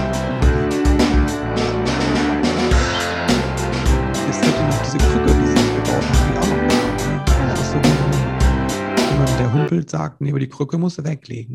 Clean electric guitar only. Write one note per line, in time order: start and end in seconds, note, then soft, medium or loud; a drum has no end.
0.00 0.41 C3 medium
0.00 0.12 E3 medium
0.00 0.13 G3 medium
0.00 0.14 C4 medium
0.00 0.14 E4 medium
0.13 0.40 E3 medium
0.13 0.29 G3 medium
0.13 0.28 C4 medium
0.13 0.26 E4 medium
0.28 0.41 G3 medium
0.28 0.41 C4 medium
0.28 0.41 E4 medium
0.41 0.69 D3 medium
0.41 0.70 A3 medium
0.41 0.71 D4 medium
0.41 0.71 F#4 medium
0.70 0.98 D3 medium
0.70 0.86 A3 medium
0.70 0.84 D4 medium
0.70 0.83 F#4 medium
0.84 0.99 A3 medium
0.84 1.00 D4 medium
0.84 1.01 F#4 medium
0.99 1.27 D3 medium
0.99 1.29 A3 medium
0.99 1.29 D4 medium
0.99 1.30 F#4 medium
1.28 1.72 D3 medium
1.28 1.45 A3 medium
1.28 1.43 D4 medium
1.28 1.41 F#4 medium
1.42 1.86 A3 medium
1.42 1.86 D4 medium
1.42 1.87 F#4 medium
1.85 2.13 D3 medium
1.85 2.02 A3 medium
1.85 2.01 D4 medium
1.85 2.00 F#4 medium
2.01 2.15 A3 medium
2.01 2.15 D4 medium
2.01 2.16 F#4 medium
2.14 2.42 D3 medium
2.14 2.44 A3 medium
2.14 2.45 D4 medium
2.14 2.46 F#4 medium
2.44 2.70 D3 medium
2.44 2.59 A3 medium
2.44 2.58 D4 medium
2.44 2.57 F#4 medium
2.58 2.72 A3 soft
2.58 2.71 D4 medium
2.58 2.70 F#4 medium
2.72 3.28 F2 medium
2.72 3.30 C3 medium
2.72 3.18 F3 medium
2.72 3.17 A3 medium
2.72 3.16 C4 medium
2.72 3.15 F4 medium
3.16 3.30 F3 medium
3.16 3.30 A3 medium
3.16 3.32 C4 medium
3.16 3.32 F4 medium
3.30 3.85 F2 medium
3.30 3.85 C3 medium
3.30 3.58 F3 loud
3.30 3.59 A3 loud
3.30 3.59 C4 medium
3.30 3.60 F4 loud
3.59 3.74 F3 medium
3.59 3.73 A3 medium
3.59 3.73 C4 medium
3.59 3.73 F4 medium
3.74 muted clean electric guitar stroke soft
3.87 4.29 C3 medium
3.87 4.15 E3 medium
3.87 4.03 G3 medium
3.87 4.02 C4 medium
3.87 4.00 E4 medium
4.01 4.17 G3 medium
4.01 4.17 C4 medium
4.01 4.18 E4 medium
4.16 4.43 E3 medium
4.16 4.32 G3 medium
4.16 4.31 C4 medium
4.16 4.30 E4 medium
4.31 4.44 G3 medium
4.31 4.45 C4 medium
4.31 4.45 E4 medium
4.44 4.99 C3 medium
4.44 4.70 E3 medium
4.44 4.71 G3 medium
4.44 4.73 C4 medium
4.44 4.73 E4 loud
4.71 4.86 E3 medium
4.71 4.86 G3 medium
4.71 4.86 C4 medium
4.71 4.86 E4 medium
4.87 muted clean electric guitar stroke soft
5.00 5.56 D3 medium
5.00 5.45 A3 medium
5.00 5.44 D4 medium
5.00 5.42 F#4 medium
5.44 5.57 A3 medium
5.44 5.58 D4 medium
5.44 5.58 F#4 medium
5.57 5.84 D3 medium
5.57 5.86 A3 medium
5.57 5.86 D4 medium
5.57 5.88 F#4 loud
5.85 6.12 D3 medium
5.85 6.01 A3 medium
5.85 6.00 D4 medium
5.85 6.00 F#4 medium
6.01 muted clean electric guitar stroke soft
6.15 6.57 G2 medium
6.15 6.58 D3 medium
6.15 6.30 G3 medium
6.15 6.29 B3 medium
6.15 6.28 D4 medium
6.15 6.28 G4 medium
6.29 6.41 G3 medium
6.29 6.42 B3 medium
6.29 6.43 D4 medium
6.29 6.44 G4 medium
6.42 6.57 G3 medium
6.42 6.57 B3 medium
6.42 6.56 D4 medium
6.42 6.54 G4 medium
6.56 6.70 G3 medium
6.56 6.70 B3 medium
6.56 6.72 D4 medium
6.56 6.72 G4 medium
6.70 7.26 G2 medium
6.70 7.26 D3 medium
6.70 6.98 G3 medium
6.70 6.99 B3 medium
6.70 7.01 D4 loud
6.70 7.01 G4 medium
6.99 7.14 G3 medium
6.99 7.14 B3 medium
6.99 7.14 D4 medium
6.99 7.13 G4 medium
7.15 muted clean electric guitar stroke soft
7.26 7.83 F2 medium
7.26 7.83 C3 medium
7.26 7.72 F3 medium
7.26 7.72 A3 medium
7.26 7.70 C4 medium
7.26 7.69 F4 medium
7.70 7.84 F3 medium
7.70 7.85 A3 medium
7.70 7.85 C4 medium
7.70 7.85 F4 medium
7.84 8.40 F2 medium
7.84 8.40 C3 loud
7.84 8.12 F3 loud
7.84 8.13 A3 medium
7.84 8.14 C4 loud
7.84 8.15 F4 loud
8.13 8.27 F3 medium
8.13 8.27 A3 medium
8.13 8.27 C4 medium
8.13 8.26 F4 medium
8.27 muted clean electric guitar stroke medium
8.41 8.84 C3 medium
8.41 8.68 E3 medium
8.41 8.57 G3 loud
8.41 8.56 C4 loud
8.41 8.54 E4 medium
8.55 8.69 G3 medium
8.55 8.70 C4 medium
8.55 8.71 E4 medium
8.69 8.97 E3 medium
8.69 8.87 G3 medium
8.69 8.85 C4 medium
8.69 8.83 E4 medium
8.84 8.98 G3 medium
8.84 8.99 C4 medium
8.84 9.00 E4 medium
8.98 9.54 C3 medium
8.98 9.25 E3 medium
8.98 9.26 G3 medium
8.98 9.27 C4 loud
8.98 9.28 E4 medium
9.26 9.41 E3 medium
9.26 9.41 G3 medium
9.26 9.41 C4 medium
9.26 9.40 E4 medium
9.41 muted clean electric guitar stroke soft
9.56 9.68 D3 medium
9.56 9.68 A3 medium
9.56 9.68 D4 medium
9.56 9.68 F#4 loud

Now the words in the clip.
Ich, mhm. ich reiche nicht aus, mein Körper ist nicht hübsch genug. Ja. Es wird ihnen auch diese Krücke, die sie sich gebaut haben, die auch noch genommen. Ne? Also genau. es ist so wie wenn man jemand, der humpelt, sagt, nee, aber die Krücke muss er weglegen.